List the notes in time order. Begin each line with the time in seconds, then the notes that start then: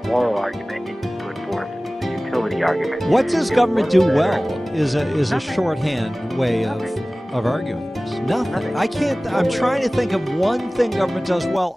0.03 G3 A#3 D4 E4 G4, bodhran
0.16 C4
0.20 D4
0.36 G3 A#3 D4 F4 G4, bodhran
0.52 G3 A#3 D4 E4 G4, bodhran
0.70 F4, bodhran
0.85 A#3 D4 G4, bodhran
1.02 A#2 D3 G3 A#3 F4, bodhran
1.19 D4, bodhran
1.35 D3 G3 A#3 E4 F4, bodhran
1.52 A#2 D3 G3 A#3 F4, bodhran
1.68 bodhran
1.84 G3 A#3 F4, bodhran
2.01 C3 E3 G3 C4 E4 G4, bodhran
2.18 F4, bodhran
2.34 E3 G3 C4 E4 A4, bodhran
2.50 C3 E3 G3 C4 E4 G4, bodhran
2.67 A4, bodhran
2.83 G3 C4 E4 A#4, bodhran
2.99 F2 C3 F3 A3 C4 D4 A4, bodhran
3.16 F4, bodhran
3.32 F3 A3 C4 D4 G4, bodhran
3.49 F2 C3 F3 A3 C4 D4 A4, bodhran
3.66 bodhran
3.82 F3 A3 C4 D4 C5, bodhran
3.99 G2 D3 G3 A3 A#3 D4 A4, bodhran
4.16 bodhran
4.32 G3 A3 A#3 D4 G4, bodhran
4.45 D4 E4
4.49 G2 D3 G3 A3 A#3 F4, bodhran
4.66 E4, bodhran
4.81 G3 A3 A#3 D4, bodhran
4.98 G2 D3 E3 G3 C4 D4, bodhran
5.15 bodhran
5.31 E3 G3 C4 D4 E4, bodhran
5.48 G2 D3 E3 G3 C4 D4 G4, bodhran
5.65 bodhran
5.80 E3 G3 C4 D4, bodhran
5.97 F3 A3 C4 E4 F4, bodhran
6.14 D4, bodhran
6.29 F3 A3 C4 F4, bodhran
6.47 F3 A3 C4 E4 F4, bodhran
6.63 F4, bodhran
6.79 A3 C4 F4 A4, bodhran
6.95 G3 A#3 D4 G4, bodhran
7.13 bodhran
7.28 G3 A#3 D4 G4, bodhran
7.44 A2 E3 G3 C#4 G4, bodhran
7.62 bodhran
7.77 G3 C#4 G4
7.94 D2 A2 D3 A3 D4 F4, bodhran
8.04 bodhran
8.12 G4, bodhran
8.27 D3 A3 D4 F4 G4, bodhran
8.44 D2 A2 D3 A3 D4 F4, bodhran
8.61 E4, bodhran
8.77 D3 A3 D4 F4, bodhran
8.94 A2 E3 A3 C4 D4 E4, bodhran
9.03 bodhran
9.11 E4, bodhran
9.26 E3 A3 C4 E4
9.43 A2 E3 A3 C4 E4, bodhran
9.60 bodhran
9.76 A3 C4 E4, bodhran
9.93 G3 B3 D4 F4 G4, bodhran
10.02 bodhran
10.10 G4, bodhran
10.25 G3 B3 D4 G4, bodhran
10.42 G3 B3 D4 F4 G4, bodhran
10.59 E4, bodhran
10.75 B3 D4 F4 G4, bodhran
10.92 C3 E3 G3 C4 E4 G4, bodhran
11.01 bodhran
11.08 E4, bodhran
11.24 E3 G3 C4 E4, bodhran
11.41 C3 E3 G3 C4 E4 E5, bodhran